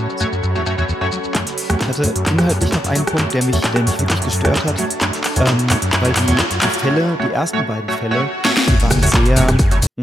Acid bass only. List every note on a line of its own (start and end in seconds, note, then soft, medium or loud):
0.20 0.24 F#2 loud
0.32 0.41 F#2 medium
0.43 0.57 F#2 loud
0.55 0.64 E2 medium
0.66 0.76 F#2 medium
0.78 0.84 E2 medium
0.89 0.93 E2 loud
1.01 1.10 F#2 medium
1.12 1.19 F#3 medium
1.35 1.45 F#2 medium
1.70 1.76 E2 loud
1.81 1.91 A2 medium
2.03 2.08 F#2 loud
2.16 2.25 F#2 medium
2.26 2.40 F#2 loud
2.38 2.48 E2 medium
2.49 2.59 F#2 medium
2.61 2.67 E2 loud
2.72 2.76 E2 loud
2.84 2.93 F#2 medium
2.95 3.02 F#3 medium
3.18 3.28 F#2 medium
3.53 3.59 E2 loud
3.64 3.74 A2 medium
3.87 3.91 F#2 loud
3.99 4.08 F#2 medium
4.10 4.23 F#2 loud
4.22 4.31 E2 medium
4.33 4.43 F#2 medium
4.45 4.51 E2 loud
4.55 4.59 E2 loud
4.67 4.76 F#2 medium
4.78 4.85 F#3 medium
5.01 5.11 F#2 medium
5.36 5.42 E2 loud
5.47 5.57 A2 medium
5.70 5.74 F#2 loud
5.82 5.91 F#2 medium
5.93 6.07 F#2 loud
6.05 6.14 E2 medium
6.16 6.26 F#2 medium
6.28 6.34 E2 loud
6.39 6.43 E2 loud
6.51 6.60 F#2 medium
6.62 6.68 F#3 medium
8.68 8.78 F#2 medium
9.03 9.09 E2 loud
9.13 9.23 A2 medium
9.36 9.40 F#2 loud
9.48 9.57 F#2 medium
9.59 9.73 F#2 loud
9.71 9.80 E2 medium
9.82 9.87 F#2 medium